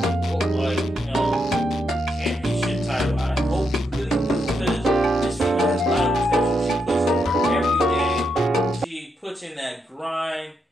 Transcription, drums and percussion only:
0.03 high bongo medium
0.03 low bongo medium
0.03 high conga medium
0.03 high timbale medium
0.03 short guiro medium
0.03 maracas medium
0.21 high bongo soft
0.21 high conga soft
0.21 short guiro medium
0.21 maracas soft
0.40 high bongo medium
0.40 high conga soft
0.40 high timbale medium
0.40 long guiro medium
0.40 claves medium
0.40 maracas medium
0.59 high conga soft
0.77 high bongo medium
0.77 high conga loud
0.77 high timbale medium
0.77 short guiro medium
0.77 claves medium
0.77 maracas medium
0.96 high bongo soft
0.96 high conga soft
0.96 high timbale medium
0.96 short guiro medium
0.96 maracas soft
1.15 high bongo medium
1.15 long guiro medium
1.15 maracas medium
1.33 high bongo soft
1.33 high conga soft
1.33 high timbale medium
1.51 high bongo medium
1.51 low bongo medium
1.51 high conga medium
1.51 high timbale medium
1.51 short guiro medium
1.51 claves medium
1.51 maracas medium
1.70 high bongo soft
1.70 high conga soft
1.70 short guiro medium
1.70 maracas soft
1.89 high bongo medium
1.89 high conga soft
1.89 long guiro medium
1.89 maracas medium
2.07 high conga soft
2.07 high timbale medium
2.07 claves medium
2.26 high bongo medium
2.26 high conga loud
2.26 short guiro medium
2.26 maracas medium
2.44 high bongo soft
2.44 high conga soft
2.44 high timbale medium
2.44 short guiro medium
2.44 maracas soft
2.62 high bongo medium
2.62 high conga soft
2.62 low conga medium
2.62 high timbale loud
2.62 long guiro medium
2.62 claves medium
2.62 maracas medium
2.82 high bongo soft
2.99 high bongo medium
2.99 low bongo medium
2.99 high conga medium
2.99 high timbale medium
2.99 short guiro medium
2.99 maracas medium
3.18 high bongo soft
3.18 high conga soft
3.18 short guiro medium
3.18 maracas soft
3.37 high bongo medium
3.37 high conga soft
3.37 high timbale loud
3.37 long guiro medium
3.37 claves medium
3.37 maracas medium
3.55 high conga soft
3.74 high bongo medium
3.74 high conga medium
3.74 high timbale loud
3.74 short guiro medium
3.74 claves medium
3.74 maracas medium
3.93 high bongo soft
3.93 high conga soft
3.93 high timbale medium
3.93 short guiro medium
3.93 maracas soft
4.11 high bongo medium
4.11 high conga soft
4.11 high timbale medium
4.11 long guiro medium
4.11 maracas medium
4.30 high bongo medium
4.30 high conga soft
4.30 high timbale medium
4.48 low bongo medium
4.48 high conga medium
4.48 low timbale medium
4.48 short guiro medium
4.48 claves medium
4.48 maracas medium
4.67 low bongo medium
4.67 low timbale medium
4.67 short guiro medium
4.67 maracas soft
4.85 cowbell loud
4.85 long guiro medium
4.85 maracas medium
5.03 high conga soft
5.03 low agogo loud
5.03 claves medium
5.22 cowbell medium
5.22 high conga loud
5.22 short guiro medium
5.22 maracas medium
5.40 cowbell medium
5.40 high conga soft
5.40 low agogo medium
5.40 short guiro medium
5.40 maracas soft
5.59 cowbell loud
5.59 high conga soft
5.59 low conga medium
5.59 low agogo loud
5.59 long guiro medium
5.59 claves medium
5.59 maracas medium
5.77 high conga soft
5.77 maracas medium
5.96 cowbell medium
5.96 high conga medium
5.96 low agogo medium
5.96 short guiro medium
5.96 maracas medium
6.14 cowbell medium
6.14 high conga soft
6.14 low agogo medium
6.14 short guiro medium
6.14 maracas soft
6.33 cowbell loud
6.33 high conga soft
6.33 low agogo loud
6.33 long guiro medium
6.33 claves medium
6.33 maracas medium
6.51 high conga soft
6.69 cowbell medium
6.69 high conga loud
6.69 low agogo loud
6.69 short guiro medium
6.69 claves medium
6.69 maracas medium
6.88 high conga soft
6.88 short guiro medium
6.88 maracas soft
7.07 cowbell loud
7.07 high conga soft
7.07 low agogo medium
7.07 long guiro medium
7.07 maracas medium
7.25 cowbell medium
7.25 high conga soft
7.43 cowbell medium
7.43 high conga medium
7.43 low timbale medium
7.43 low agogo loud
7.43 short guiro medium
7.43 claves medium
7.43 maracas medium
7.63 short guiro medium
7.63 maracas soft
7.80 cowbell loud
7.80 high conga soft
7.80 long guiro medium
7.80 maracas medium
7.99 high conga soft
7.99 low agogo loud
7.99 claves medium
8.18 cowbell medium
8.18 high conga loud
8.18 short guiro medium
8.18 maracas medium
8.36 cowbell medium
8.36 low agogo medium
8.36 short guiro medium
8.36 maracas soft
8.54 cowbell loud
8.54 high conga soft
8.54 low conga medium
8.54 low agogo loud
8.54 long guiro medium
8.54 claves medium
8.54 maracas medium
8.73 high conga soft
8.73 maracas medium

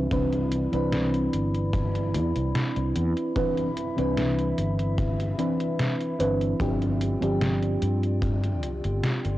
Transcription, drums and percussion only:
0.11 kick loud
0.11 closed hi-hat medium
0.33 closed hi-hat soft
0.52 closed hi-hat medium
0.73 closed hi-hat soft
0.93 snare loud
0.93 closed hi-hat medium
1.14 closed hi-hat soft
1.33 closed hi-hat medium
1.54 closed hi-hat soft
1.73 kick loud
1.73 closed hi-hat medium
1.95 closed hi-hat soft
2.14 closed hi-hat loud
2.36 closed hi-hat soft
2.55 snare loud
2.55 closed hi-hat medium
2.76 closed hi-hat soft
2.96 closed hi-hat medium
3.17 closed hi-hat soft
3.36 kick loud
3.36 closed hi-hat medium
3.57 closed hi-hat soft
3.77 closed hi-hat medium
3.98 closed hi-hat soft
4.17 snare loud
4.17 closed hi-hat medium
4.38 closed hi-hat soft
4.58 closed hi-hat medium
4.79 closed hi-hat soft
4.98 kick loud
4.98 closed hi-hat medium
5.20 closed hi-hat soft
5.39 closed hi-hat medium
5.60 closed hi-hat soft
5.79 snare loud
5.79 closed hi-hat medium
6.01 closed hi-hat soft
6.20 closed hi-hat medium
6.41 closed hi-hat soft
6.60 kick loud
6.60 closed hi-hat medium
6.82 closed hi-hat soft
7.01 closed hi-hat medium
7.22 closed hi-hat soft
7.42 snare loud
7.42 closed hi-hat medium
7.63 closed hi-hat soft
7.82 closed hi-hat medium
8.03 closed hi-hat soft
8.22 kick loud
8.22 closed hi-hat medium
8.44 closed hi-hat soft
8.63 closed hi-hat medium
8.84 closed hi-hat soft
9.04 snare loud
9.04 closed hi-hat medium
9.25 closed hi-hat soft

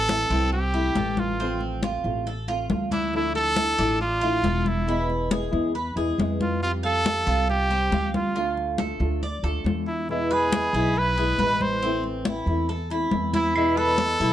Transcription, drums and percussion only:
0.09 high conga medium
0.31 high conga soft
0.53 high conga soft
0.74 high conga soft
0.96 high conga medium
1.17 high conga medium
1.40 high conga soft
1.61 high conga soft
1.83 high conga medium
2.05 high conga soft
2.27 high conga soft
2.48 high conga soft
2.70 high conga medium
2.91 high conga medium
3.13 high conga soft
3.35 high conga soft
3.56 high conga medium
3.79 high conga soft
4.01 high conga soft
4.22 high conga soft
4.44 high conga medium
4.66 high conga medium
4.88 high conga soft
5.10 high conga soft
5.31 high conga medium
5.53 high conga soft
5.76 high conga soft
5.97 high conga soft
6.20 high conga medium
6.41 high conga medium
6.62 high conga soft
6.84 high conga soft
7.06 high conga medium
7.27 high conga soft
7.49 high conga soft
7.70 high conga soft
7.92 high conga medium
8.14 high conga medium
8.36 high conga soft
8.57 high conga soft
8.78 high conga medium
9.01 high conga soft
9.23 high conga soft
9.45 high conga soft
9.66 high conga medium
10.09 high conga soft
10.31 high conga soft
10.53 high conga medium
10.75 high conga soft
10.96 high conga soft
11.18 high conga soft
11.39 high conga medium
11.61 high conga medium
11.82 high conga soft
12.04 high conga soft
12.25 high conga medium
12.47 high conga soft
12.69 high conga soft
12.90 high conga soft
13.11 high conga medium
13.33 high conga medium
13.55 high conga soft
13.55 claves medium
13.77 high conga soft
13.98 high conga medium
14.20 high conga soft

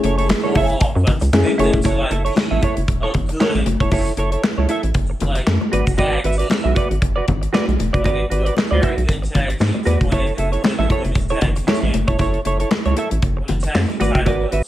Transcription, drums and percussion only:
0.04 closed hi-hat medium
0.04 muted conga soft
0.18 closed hi-hat soft
0.29 snare loud
0.29 clap medium
0.29 closed hi-hat medium
0.29 high conga medium
0.55 kick loud
0.55 open hi-hat medium
0.55 muted conga medium
0.70 closed hi-hat medium
0.81 kick loud
0.81 closed hi-hat loud
1.07 kick loud
1.07 closed hi-hat medium
1.07 muted conga medium
1.07 low conga medium
1.22 closed hi-hat medium
1.33 snare loud
1.33 clap medium
1.33 closed hi-hat medium
1.33 high conga medium
1.59 closed hi-hat medium
1.59 high conga medium
1.73 kick loud
1.73 closed hi-hat medium
1.84 kick loud
1.84 closed hi-hat medium
1.84 muted conga medium
2.11 closed hi-hat medium
2.11 muted conga soft
2.26 closed hi-hat soft
2.36 snare loud
2.36 clap medium
2.36 high conga medium
2.63 kick medium
2.63 closed hi-hat medium
2.63 muted conga soft
2.77 closed hi-hat soft
2.88 kick loud
2.88 closed hi-hat medium
3.14 kick medium
3.14 closed hi-hat medium
3.14 muted conga medium
3.14 low conga medium
3.29 closed hi-hat medium
3.41 snare medium
3.41 clap medium
3.41 high conga medium
3.55 closed hi-hat soft
3.55 high conga soft
3.66 closed hi-hat medium
3.66 high conga medium
3.80 kick medium
3.80 closed hi-hat soft
3.91 kick loud
3.91 closed hi-hat medium
3.91 muted conga medium
4.06 closed hi-hat soft
4.17 closed hi-hat medium
4.32 closed hi-hat soft
4.44 snare loud
4.44 clap medium
4.44 high conga medium
4.69 closed hi-hat medium
4.69 muted conga soft
4.83 closed hi-hat soft
4.94 kick loud
4.94 closed hi-hat medium
5.20 closed hi-hat medium
5.20 muted conga medium
5.20 low conga medium
5.35 closed hi-hat medium
5.47 snare loud
5.47 clap medium
5.47 high conga medium
5.62 high conga medium
5.73 closed hi-hat medium
5.73 high conga medium
5.87 kick medium
5.87 closed hi-hat soft
5.98 kick loud
5.98 closed hi-hat medium
5.98 muted conga medium
6.24 closed hi-hat medium
6.24 muted conga soft
6.39 closed hi-hat soft
6.50 snare loud
6.50 clap medium
6.50 high conga medium
6.76 kick medium
6.76 closed hi-hat medium
6.76 muted conga soft
6.91 closed hi-hat soft
7.02 kick loud
7.02 closed hi-hat loud
7.28 kick medium
7.28 closed hi-hat medium
7.28 muted conga soft
7.28 low conga medium
7.43 closed hi-hat medium
7.54 snare loud
7.54 clap medium
7.54 high conga medium
7.68 closed hi-hat soft
7.68 high conga soft
7.79 closed hi-hat medium
7.79 high conga medium
7.94 kick medium
7.94 closed hi-hat soft
8.04 kick loud
8.04 closed hi-hat medium
8.04 muted conga medium
8.31 closed hi-hat medium
8.46 closed hi-hat soft
8.57 snare loud
8.57 clap medium
8.57 high conga medium
8.83 kick medium
8.83 closed hi-hat medium
8.83 muted conga soft
8.98 closed hi-hat soft
9.09 kick loud
9.09 closed hi-hat medium
9.23 closed hi-hat soft
9.35 kick medium
9.35 closed hi-hat medium
9.35 muted conga medium
9.35 low conga medium
9.50 closed hi-hat medium
9.60 snare loud
9.60 clap medium
9.60 high conga medium
9.75 high conga soft
9.87 closed hi-hat medium
9.87 high conga medium
10.01 kick medium
10.01 closed hi-hat soft
10.12 kick medium
10.12 closed hi-hat medium
10.12 muted conga medium
10.27 closed hi-hat soft
10.38 closed hi-hat medium
10.53 closed hi-hat soft
10.64 snare loud
10.64 clap medium
10.64 high conga medium
10.90 kick medium
10.90 closed hi-hat medium
10.90 muted conga soft
11.05 closed hi-hat soft
11.15 kick loud
11.15 closed hi-hat loud
11.30 closed hi-hat soft
11.41 kick medium
11.41 closed hi-hat medium
11.41 muted conga medium
11.41 low conga medium
11.56 closed hi-hat medium
11.67 snare loud
11.67 clap medium
11.67 high conga medium
11.82 high conga soft
11.94 closed hi-hat medium
11.94 high conga medium
12.08 kick medium
12.08 closed hi-hat soft
12.19 kick loud
12.19 closed hi-hat medium
12.19 muted conga soft
12.34 closed hi-hat soft
12.45 closed hi-hat medium
12.45 muted conga soft
12.60 closed hi-hat soft
12.71 snare loud
12.71 clap medium
12.71 high conga medium
12.85 closed hi-hat soft
12.97 closed hi-hat medium
12.97 muted conga soft
13.11 closed hi-hat soft
13.22 kick loud
13.22 closed hi-hat medium
13.48 closed hi-hat medium
13.48 muted conga medium
13.48 low conga medium
13.64 closed hi-hat medium
13.75 snare loud
13.75 clap medium
13.75 high conga medium
13.89 closed hi-hat soft
13.89 high conga soft
14.01 closed hi-hat medium
14.01 high conga medium
14.15 kick medium
14.15 closed hi-hat soft
14.26 kick medium
14.26 closed hi-hat medium
14.26 muted conga medium
14.52 closed hi-hat medium

